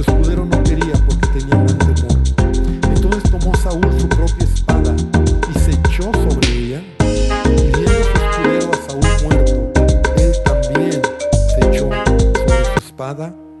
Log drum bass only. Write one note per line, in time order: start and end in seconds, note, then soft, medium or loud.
0.08 0.42 G1 loud
0.52 0.75 G1 loud
0.94 1.29 G1 medium
1.52 1.74 G2 loud
1.81 2.03 D#2 medium
2.10 2.32 C2 loud
2.38 2.73 F1 loud
2.83 3.06 F1 loud
3.25 3.59 F1 medium
3.83 4.05 C2 loud
4.12 4.34 G#1 loud
4.41 4.63 F1 loud
4.69 5.04 D#2 loud
5.14 5.36 D#2 loud
5.56 5.90 D#2 medium
6.14 6.36 A#1 medium
7.00 7.35 G#1 loud
7.45 7.77 C2 medium
7.87 8.21 F1 medium
9.02 9.24 F1 medium
9.31 9.65 G1 loud
9.76 10.19 C2 medium
10.17 10.52 G1 medium
11.33 11.63 G1 loud
11.62 11.96 F1 loud
12.06 12.50 G#1 medium
12.48 12.79 F1 medium